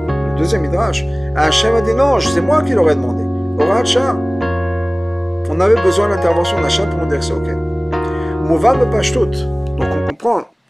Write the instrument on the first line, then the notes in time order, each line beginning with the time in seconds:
tine electric piano
Already playing: D#4 F4 F#4 A#4 F5
0.08 C#2 C#3 F#4 G#4 C#5
1.43 F#4 G#4 C#5
2.25 F#2 A#3 C#4 F4 F#4 C#5
3.60 A#3 C#4 F4 F#4 C#5
4.41 F2 F4 A#4 C#5
5.76 F4 A#4 C#5
6.17 F5 G#5
6.30 A#5
6.45 C#5 F5
6.57 D#2 D#3 D#4 F4 F#4 A#4 F5
7.92 D#4 F4 F#4 A#4 D#5
8.73 C#2 C#3 F#4 G#4 C#5
9.81 F#2 F#4 A#4 C#5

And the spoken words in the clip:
le deuxième Midrash, Hachem a dit non, c'est moi qui l'aurais demandé. Oracha. On avait besoin de l'intervention d'Hachem pour nous dire que c'est OK. Mouvan me pâche tout. Donc on comprend